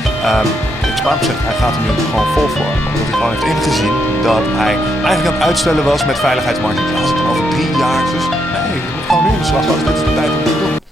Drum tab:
HH |o-o-o-o-o-o-o-o-|o-o-o-o---------|----------------|----------------|
SD |----o-------o---|----o---o-----o-|----------------|----------------|
T2 |----------------|----------o-----|----------------|----------------|
BD |o--o--o-o-----o-|o--o--o-o---o---|----------------|----------------|

HH |----------------|----------------|o-o-o-o-o-o-o-o-|
SD |----------------|----------------|----o-------o---|
T2 |----------------|----------------|----------------|
BD |----------------|----------------|o-o---o-o-------|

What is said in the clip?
ehm, heeft zijn baan opgezegd. Hij gaat er nu gewoon vol voor. Omdat hij gewoon heeft ingezien dat hij eigenlijk aan het uitstellen was met veiligheidsmarges. Ja, als ik dan over drie jaar zus. Nee, je moet gewoon nu aan de slag, gast. Dit is de tijd om het te doen.